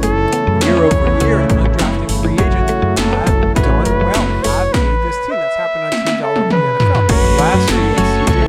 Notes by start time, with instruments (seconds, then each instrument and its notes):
Already playing: analog synth pad C#3 E3 A3 E4, tine electric piano A3 C#4 E4 C#5
0.03 fretless electric bass F#1, clean electric guitar A3, flugelhorn A4, closed hi-hat
0.18 muted clean electric guitar stroke
0.33 clean electric guitar B3, closed hi-hat
0.47 fretless electric bass F#2
0.61 fretless electric bass E2, flugelhorn C#5, snare, clap, closed hi-hat
0.77 clean electric guitar C#4
0.91 fretless electric bass E2, muted clean electric guitar stroke, kick, closed hi-hat
1.07 clean electric guitar B3
1.20 fretless electric bass C#2, tine electric piano A3 C#4 E4 C#5, clean electric guitar B3, closed hi-hat
1.50 fretless electric bass A1, muted clean electric guitar stroke, kick, closed hi-hat
1.66 clean electric guitar A3
1.79 fretless electric bass F#1, clean electric guitar F#3, snare, clap, closed hi-hat
1.95 muted clean electric guitar stroke
2.09 fretless electric bass G1, open hi-hat
2.25 clean electric guitar E3
2.37 fretless electric bass F#1, analog synth pad F#3, clean electric guitar F#3, tine electric piano A3 E4 F#4 C#5, flugelhorn F#4, kick, closed hi-hat
2.54 muted clean electric guitar stroke
2.68 clean electric guitar A3, closed hi-hat
2.82 fretless electric bass F#2
2.97 fretless electric bass F#1, flugelhorn A4, snare, clap, closed hi-hat
3.13 clean electric guitar B3
3.26 fretless electric bass F#1, muted clean electric guitar stroke, kick, closed hi-hat
3.43 clean electric guitar A3
3.55 fretless electric bass A1, tine electric piano A3 E4 F#4 B4, clean electric guitar A3, flugelhorn B4, kick, closed hi-hat
3.63 tine electric piano C#5
3.85 fretless electric bass F#1, flugelhorn B4, muted clean electric guitar stroke, closed hi-hat
4.01 clean electric guitar F#3
4.15 fretless electric bass F#1, snare, clap, closed hi-hat
4.43 fretless electric bass F1, clean electric guitar A3, flugelhorn C#5, open hi-hat
4.72 flugelhorn B4, kick, snare
5.31 flugelhorn E5
5.92 snare
6.07 snare
6.23 flugelhorn A4
6.36 high tom
6.50 flugelhorn B4, mid tom
6.80 floor tom
6.95 floor tom
7.08 fretless electric bass F#1, overdriven electric guitar F#3 C#4 F#4, tine electric piano A3 C#4 F#4 C#5, analog synth pad A3 C#5 F#5 C#6, flugelhorn B4, kick, closed hi-hat, crash
7.25 muted clean electric guitar stroke
7.39 clean electric guitar E3, closed hi-hat
7.54 fretless electric bass F#2, clean electric guitar F#3
7.68 fretless electric bass F#1, flugelhorn A4, snare, clap, closed hi-hat, tambourine
7.96 fretless electric bass F#1, clean electric guitar F#3, tine electric piano A3 C#4 F#4 C#5, overdriven electric guitar C#4 F#4, closed hi-hat
8.26 fretless electric bass C#2, overdriven electric guitar F#3 C#4 F#4, flugelhorn A4, kick, closed hi-hat
8.42 clean electric guitar A3